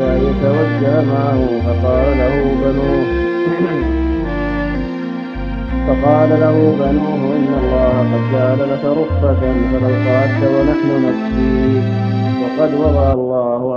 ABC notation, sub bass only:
X:1
M:4/4
L:1/16
Q:"Swing 16ths" 1/4=128
K:Aphr
V:1 name="Sub bass" clef=bass
B,,,3 B,,8 F,,, z F,,3 | C,,3 G,,,6 z C,, z4 z | C,,3 G,,,6 z4 G,,,3 | B,,,3 B,,6 z B,,, z4 z |
B,,,3 B,,6 z4 F,,3 | A,,,3 A,,6 z A,,, z4 z | A,,,3 A,,6 z4 E,,3 |]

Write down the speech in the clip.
أن يتوجه معه فقال له بنوه فقال له بنوه إن الله قد جعل لك رخصة فلو قعدت ونحن نكفيك. وقد وضع الله